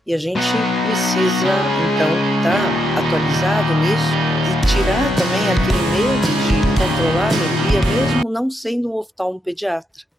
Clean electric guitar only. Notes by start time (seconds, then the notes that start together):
0.36 B2 F#3 B3 D#4 F#4
0.64 B3 D#4 F#4
0.91 F#3 B3 D#4 F#4
1.18 B2 F#3 B3 D#4 F#4
1.44 C#3 G#3 C#4 D#4 G#4
1.69 C#4 D#4 G#4
1.95 C#3 G#3 C#4 D#4 G#4
2.23 C#4 D#4 G#4
2.50 D#2 A#2 D#3 G3 A#3 D#4
2.76 D#3 G3 A#3 D#4
3.03 D#3 G3 A#3 D#4
3.30 D#2 A#2 D#3 G3 A#3 D#4
3.57 D#3 G3 A#3 D#4
3.84 D#3 G3 A#3 D#4
4.10 D#2 A#2 D#3 G3 A#3 D#4
4.37 D#3 G3 A#3 D#4
4.63 B2 F#3 B3 D#4 F#4
4.92 B3 D#4 F#4
5.18 F#3 B3 D#4 F#4
5.44 B2 F#3 B3 D#4 F#4
5.71 C#3 G#3 C#4 D#4 G#4
5.97 C#4 D#4 G#4
6.24 C#3 G#3 C#4 D#4 G#4
6.50 C#4 D#4 G#4
6.77 D#2 A#2 D#3 G3 A#3 D#4
7.03 D#3 G3 A#3 D#4
7.30 D#3 G3 A#3 D#4
7.57 D#2 A#2 D#3 G3 A#3 D#4
7.84 D#3 G3 A#3 D#4
8.09 D#3 G3 A#3 D#4